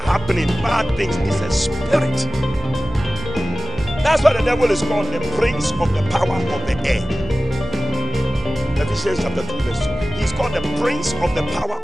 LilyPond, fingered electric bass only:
\new Staff \with { instrumentName = "Fingered electric bass" } { \clef bass \time 7/8 \key c \minor \tempo 4 = 145 bes,,16 r16 bes,,8. aes,,16 d,8 r8 f,16 g,8 r16 | c,4 c4 c,8 r16 c16 c,16 bes,,16 | aes,,8 r8 f,8 r8 g,,16 c,8. g,,16 r16 | d,4 d4 d,8 r16 d16 d,16 c,16 |
g,,8 r8 f,8 r8 f,,16 bes,,8. f,,16 r16 | c,4 c4 c,8 r16 c16 c,16 bes,,16 | aes,,8 r8 f,8 r8 g,,16 c,8. aes,,16 r16 | d,4 d4 d,8 r16 d16 d,16 c,16 | }